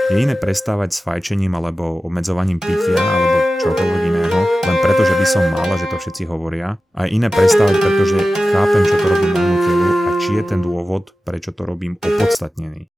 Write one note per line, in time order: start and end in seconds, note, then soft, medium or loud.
0.00 0.67 C5 medium
2.62 2.97 G#3 medium
2.62 2.82 G#4 medium
2.81 2.99 A#4 medium
2.97 3.80 C4 medium
2.97 3.65 C5 medium
3.63 3.72 G#4 medium
3.71 3.78 A#4 medium
3.77 4.23 G#3 medium
3.77 3.83 A#4 medium
3.82 4.31 G#4 medium
4.24 4.31 G#3 soft
4.30 4.63 A#3 medium
4.30 4.65 A#4 medium
4.63 5.56 C4 medium
4.63 5.99 C5 medium
5.57 5.64 A#3 medium
5.64 5.96 C4 medium
7.32 7.50 A#3 medium
7.32 7.53 A#4 loud
7.51 7.67 G#3 medium
7.51 7.71 G#4 loud
7.67 7.74 G3 medium
7.67 8.36 G4 medium
7.74 7.81 G#3 medium
7.81 8.18 G3 medium
8.19 8.35 G3 medium
8.35 8.83 G#3 medium
8.35 9.04 G#4 medium
8.85 8.90 G#3 medium
8.91 8.98 G#3 medium
8.99 9.06 G#3 medium
8.99 9.36 G4 medium
9.07 9.14 G#3 medium
9.15 9.21 G#3 medium
9.23 9.30 G#3 medium
9.35 10.66 F3 medium
9.35 10.69 F4 medium
12.03 12.20 G#3 medium
12.03 12.22 G#4 medium
12.20 12.35 A#3 medium
12.20 12.35 A#4 medium